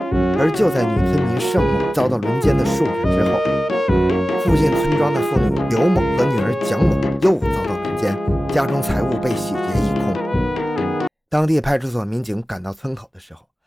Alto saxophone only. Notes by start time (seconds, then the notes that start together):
Already playing: C#4
0.13 C#4
0.37 F4
0.55 C#4
0.80 C#4
0.97 C#4
1.39 F#4
1.58 G#4
2.25 F#4
2.43 F4
2.66 F4
3.05 A#4
3.71 A#4
3.91 F#4
4.12 A#4
4.50 F4
5.17 F4
5.37 C#4
5.51 F#4
5.57 F4
5.97 F4
6.19 G#4
6.39 G#4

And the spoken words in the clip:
而就在女村民盛某遭到轮奸的数日之后，附近村庄的妇女刘某和女儿蒋某又遭到轮奸，家中财物被洗劫一空。当地派出所民警赶到村口的时候。